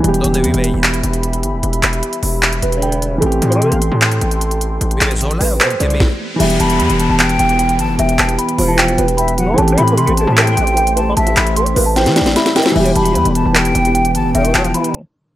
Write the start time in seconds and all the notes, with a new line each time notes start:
0.00 E3 G3
0.04 E1 B3 G4 E5 B5, closed hi-hat
0.08 G4
0.14 closed hi-hat
0.24 E1, closed hi-hat
0.34 closed hi-hat
0.44 E2, closed hi-hat
0.54 E1, closed hi-hat
0.64 closed hi-hat
0.74 E1
0.84 clap, closed hi-hat
0.94 closed hi-hat
1.04 E1, closed hi-hat
1.13 closed hi-hat
1.23 closed hi-hat
1.33 closed hi-hat
1.43 G1, closed hi-hat
1.53 E1
1.63 E1, closed hi-hat
1.73 closed hi-hat
1.83 E1, clap, closed hi-hat
1.93 closed hi-hat
2.03 closed hi-hat
2.13 closed hi-hat
2.23 E1, open hi-hat
2.43 clap, closed hi-hat
2.53 closed hi-hat
2.62 E1 B4, closed hi-hat
2.72 closed hi-hat
2.82 G5, closed hi-hat
2.92 closed hi-hat
3.02 closed hi-hat
3.18 E3 A3
3.22 A1 C4 G4 A4 G5 C6, closed hi-hat
3.32 closed hi-hat
3.42 A2, closed hi-hat
3.52 closed hi-hat
3.62 C3, closed hi-hat
3.72 A1, closed hi-hat
3.82 closed hi-hat
3.92 A2
4.02 clap, closed hi-hat
4.12 closed hi-hat
4.21 A1, closed hi-hat
4.31 closed hi-hat
4.41 closed hi-hat
4.51 closed hi-hat
4.61 closed hi-hat
4.81 A1, closed hi-hat, riser
4.91 closed hi-hat
5.01 A1, clap, closed hi-hat
5.11 closed hi-hat
5.21 closed hi-hat
5.31 closed hi-hat
5.41 A1 B4, open hi-hat
5.60 C5, clap, closed hi-hat
5.70 closed hi-hat
5.80 C2 D5, closed hi-hat
5.90 closed hi-hat
6.00 kick, snare
6.36 E3 G3
6.40 E1 E3 B3 G4 E5, closed hi-hat, crash, downlifter
6.44 G4
6.50 closed hi-hat
6.60 E1 A5 B5, closed hi-hat
6.70 closed hi-hat
6.79 E2 B5, closed hi-hat
6.90 E1, closed hi-hat
6.99 A5, closed hi-hat
7.09 E1 A5
7.19 G5, clap, closed hi-hat
7.29 closed hi-hat
7.39 E1 G5, closed hi-hat
7.49 closed hi-hat
7.59 G5, closed hi-hat
7.69 closed hi-hat
7.79 G1 A5, closed hi-hat
7.89 E1
7.99 E1 E5 G5, closed hi-hat
8.09 closed hi-hat
8.19 E1 A5, clap, closed hi-hat
8.29 closed hi-hat
8.39 B5, closed hi-hat
8.49 closed hi-hat
8.59 E1, open hi-hat
8.68 A5
8.78 G5, clap, closed hi-hat
8.88 closed hi-hat
8.98 E1 B4, closed hi-hat
9.08 closed hi-hat
9.17 E5 G5 B5, closed hi-hat
9.28 closed hi-hat
9.38 F#5, closed hi-hat
9.54 E3 A3
9.58 A1 A3 C4 C5 A5, closed hi-hat
9.62 G4
9.68 closed hi-hat
9.78 A2 B5, closed hi-hat
9.88 closed hi-hat
9.98 C3 C6, closed hi-hat
10.07 A1, closed hi-hat
10.17 A5, closed hi-hat
10.27 A2 A5
10.37 G5, clap, closed hi-hat
10.47 closed hi-hat
10.57 A1 G5, closed hi-hat
10.67 closed hi-hat
10.77 G5, closed hi-hat
10.87 closed hi-hat
10.96 A5, closed hi-hat
11.17 A1 E5 A5, closed hi-hat
11.27 closed hi-hat
11.36 A1 B5, clap, closed hi-hat
11.47 closed hi-hat
11.56 C6, closed hi-hat
11.66 closed hi-hat
11.76 A1 B4, open hi-hat
11.86 A5
11.96 C5 G5, snare, closed hi-hat
12.06 E3, snare, closed hi-hat
12.16 D5, snare, closed hi-hat
12.21 A1
12.26 snare, closed hi-hat
12.36 E5 B5, snare, closed hi-hat
12.46 snare, closed hi-hat
12.56 G5, snare, closed hi-hat
12.62 snare, closed hi-hat
12.69 E3, closed hi-hat
12.74 E1 E3 G3 B3 E5, crash
12.80 G4
12.86 closed hi-hat
12.96 E1 A5 B5, closed hi-hat
13.05 closed hi-hat
13.15 E2 B5, closed hi-hat
13.25 E1, closed hi-hat
13.35 A5, closed hi-hat
13.45 E1 A5
13.55 G5, clap, closed hi-hat
13.65 closed hi-hat
13.75 E1 G5, closed hi-hat
13.85 closed hi-hat
13.95 G5, closed hi-hat
14.05 closed hi-hat
14.15 G1 A5, closed hi-hat
14.25 E1
14.34 E1 E5 G5, closed hi-hat
14.45 closed hi-hat
14.55 E1 A5, clap, closed hi-hat
14.64 closed hi-hat
14.74 B5, closed hi-hat
14.84 closed hi-hat